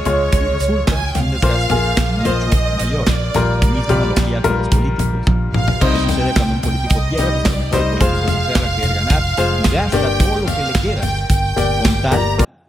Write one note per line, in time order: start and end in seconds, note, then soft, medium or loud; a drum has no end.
0.00 1.45 C#3 medium
0.00 0.06 G#3 medium
0.00 0.06 F4 medium
0.00 0.06 C#5 medium
0.00 0.85 C#5 medium
0.00 1.45 D#5 medium
0.05 0.28 C#2 medium
0.05 0.88 G#3 medium
0.05 0.88 F4 medium
0.05 0.88 C#5 medium
0.05 closed hi-hat medium
0.05 floor tom soft
0.32 0.55 C#2 loud
0.32 kick loud
0.32 closed hi-hat medium
0.60 0.83 C#2 medium
0.60 closed hi-hat medium
0.87 1.10 C#2 medium
0.87 kick loud
0.87 snare medium
0.87 clap medium
0.87 closed hi-hat medium
0.91 1.10 G#5 medium
1.09 1.16 G5 medium
1.15 1.38 C#2 medium
1.15 2.26 F5 loud
1.15 snare soft
1.15 closed hi-hat medium
1.15 floor tom medium
1.42 1.65 A#1 loud
1.42 2.21 A#2 medium
1.42 1.63 A#3 medium
1.42 1.63 F4 medium
1.42 1.63 C5 medium
1.42 kick loud
1.42 closed hi-hat medium
1.70 1.93 A#1 medium
1.70 2.11 A#3 medium
1.70 2.11 F4 medium
1.70 2.12 G#4 medium
1.70 closed hi-hat soft
1.70 floor tom medium
1.97 2.20 A#1 medium
1.97 kick loud
1.97 snare loud
1.97 clap medium
1.97 closed hi-hat loud
2.25 2.48 A#1 medium
2.25 3.07 A#3 medium
2.25 3.07 F4 medium
2.25 3.07 C5 medium
2.25 3.08 D#5 medium
2.25 closed hi-hat medium
2.25 floor tom medium
2.52 2.75 A#1 medium
2.52 kick loud
2.52 closed hi-hat medium
2.79 3.02 A#1 medium
2.79 closed hi-hat medium
3.06 3.30 A#1 medium
3.06 3.61 D5 medium
3.06 kick medium
3.06 snare loud
3.06 clap medium
3.06 closed hi-hat medium
3.34 3.80 A#1 medium
3.34 4.13 A#2 medium
3.34 3.79 G3 medium
3.34 3.79 F4 medium
3.34 3.79 A#4 medium
3.34 snare soft
3.34 closed hi-hat medium
3.34 floor tom medium
3.62 4.40 D5 medium
3.62 kick loud
3.62 closed hi-hat medium
3.89 4.12 A#1 loud
3.89 4.30 G3 medium
3.89 4.30 F4 medium
3.89 4.30 G4 medium
3.89 closed hi-hat soft
3.89 floor tom medium
4.16 4.39 A#1 medium
4.16 kick loud
4.16 snare loud
4.16 clap medium
4.16 closed hi-hat medium
4.44 4.66 A#1 loud
4.44 5.26 G3 medium
4.44 5.26 F4 medium
4.44 5.26 A#4 medium
4.44 closed hi-hat medium
4.44 floor tom medium
4.72 4.94 A#1 medium
4.72 kick loud
4.72 closed hi-hat medium
4.98 5.21 A#1 loud
4.98 closed hi-hat medium
4.98 floor tom medium
5.27 5.49 A#1 medium
5.27 kick loud
5.27 high tom soft
5.52 5.75 A#1 medium
5.52 5.80 F5 medium
5.52 mid tom medium
5.68 floor tom medium
5.81 6.26 C2 loud
5.81 6.60 C3 medium
5.81 6.63 G3 medium
5.81 6.63 D#4 medium
5.81 6.63 C5 medium
5.81 6.09 D#5 medium
5.81 kick loud
5.81 crash medium
5.95 tambourine medium
6.08 6.60 G5 medium
6.08 closed hi-hat soft
6.08 floor tom medium
6.08 tambourine medium
6.36 6.59 C2 medium
6.36 kick loud
6.36 snare loud
6.36 clap medium
6.36 closed hi-hat medium
6.36 tambourine medium
6.63 6.86 C2 loud
6.63 6.90 G5 medium
6.63 closed hi-hat medium
6.63 floor tom medium
6.63 tambourine soft
6.77 tambourine soft
6.90 7.13 C2 medium
6.90 7.46 D#5 medium
6.90 kick loud
6.90 closed hi-hat medium
6.90 tambourine medium
7.18 7.41 C2 medium
7.18 7.59 G3 medium
7.18 7.59 D#4 soft
7.18 7.60 G4 medium
7.18 closed hi-hat medium
7.18 tambourine soft
7.45 7.68 C2 loud
7.45 7.75 D5 medium
7.45 kick loud
7.45 snare loud
7.45 clap medium
7.45 closed hi-hat medium
7.45 tambourine medium
7.60 tambourine soft
7.72 7.96 C2 medium
7.72 7.94 G3 medium
7.72 7.94 D#4 medium
7.72 7.94 C5 medium
7.72 8.01 D#5 medium
7.72 snare soft
7.72 closed hi-hat medium
7.72 floor tom medium
7.72 tambourine soft
8.01 8.46 F1 loud
8.01 8.83 G#3 medium
8.01 8.83 F4 medium
8.01 8.83 C5 medium
8.01 9.89 F5 loud
8.01 kick loud
8.01 closed hi-hat medium
8.15 tambourine soft
8.28 closed hi-hat soft
8.28 floor tom medium
8.28 tambourine medium
8.42 tambourine soft
8.55 8.78 F1 loud
8.55 kick loud
8.55 snare loud
8.55 clap medium
8.55 closed hi-hat medium
8.55 tambourine medium
8.83 9.05 F1 loud
8.83 closed hi-hat medium
8.83 floor tom medium
8.83 tambourine medium
9.10 9.33 F1 medium
9.10 kick loud
9.10 closed hi-hat medium
9.10 tambourine medium
9.24 tambourine soft
9.37 9.60 F1 medium
9.37 9.79 G#3 medium
9.37 9.79 F4 medium
9.37 9.79 C5 medium
9.37 closed hi-hat medium
9.37 tambourine soft
9.64 9.88 F1 medium
9.64 kick loud
9.64 snare loud
9.64 clap medium
9.64 closed hi-hat medium
9.64 tambourine medium
9.92 10.60 G1 medium
9.92 10.71 G2 medium
9.92 10.80 A#3 medium
9.92 10.81 G4 medium
9.92 10.81 D5 medium
9.92 10.48 G5 loud
9.92 snare soft
9.92 closed hi-hat medium
9.92 floor tom medium
9.92 tambourine soft
10.20 kick loud
10.20 closed hi-hat medium
10.33 tambourine medium
10.48 10.99 F5 loud
10.48 closed hi-hat medium
10.48 floor tom medium
10.48 tambourine medium
10.61 tambourine soft
10.75 10.97 G1 medium
10.75 kick loud
10.75 snare loud
10.75 clap medium
10.75 closed hi-hat loud
10.75 tambourine medium
11.02 11.25 G1 loud
11.02 11.29 G5 medium
11.02 closed hi-hat medium
11.02 floor tom medium
11.02 tambourine medium
11.17 tambourine soft
11.30 11.52 G1 loud
11.30 12.08 G5 loud
11.30 kick loud
11.30 closed hi-hat medium
11.30 tambourine medium
11.44 tambourine soft
11.56 11.79 G1 medium
11.56 11.98 A#3 medium
11.56 11.98 G4 medium
11.56 11.98 D5 medium
11.56 closed hi-hat medium
11.56 floor tom medium
11.56 tambourine soft
11.85 12.07 G1 loud
11.85 kick loud
11.85 snare loud
11.85 clap medium
11.85 closed hi-hat medium
11.85 tambourine medium
11.98 tambourine soft
12.11 12.39 G1 medium
12.11 12.32 A#3 medium
12.11 12.32 G4 medium
12.11 12.33 D5 medium
12.11 12.40 A#5 medium
12.11 closed hi-hat medium
12.11 floor tom medium
12.11 tambourine soft
12.38 12.45 A#1 loud
12.38 12.45 A#2 medium
12.38 12.45 A#3 medium
12.38 12.45 F4 medium
12.38 12.45 D5 medium
12.38 12.45 A#5 loud
12.38 kick loud
12.38 closed hi-hat medium